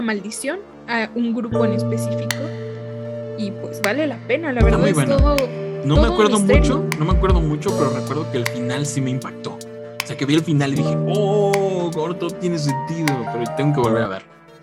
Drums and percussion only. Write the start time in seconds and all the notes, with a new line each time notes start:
2.31 finger snap
3.84 finger snap
4.61 kick
5.19 kick
5.38 finger snap
5.96 kick
6.54 kick
6.92 finger snap
7.11 kick
7.30 kick
7.68 closed hi-hat, crash
8.07 closed hi-hat
8.46 finger snap, closed hi-hat
8.85 closed hi-hat
9.22 closed hi-hat
9.61 closed hi-hat
10.00 finger snap, closed hi-hat
10.38 closed hi-hat
10.76 closed hi-hat
11.15 closed hi-hat
11.53 finger snap, closed hi-hat
11.93 closed hi-hat
12.29 closed hi-hat
12.69 closed hi-hat
13.08 finger snap, closed hi-hat
13.46 closed hi-hat
13.84 closed hi-hat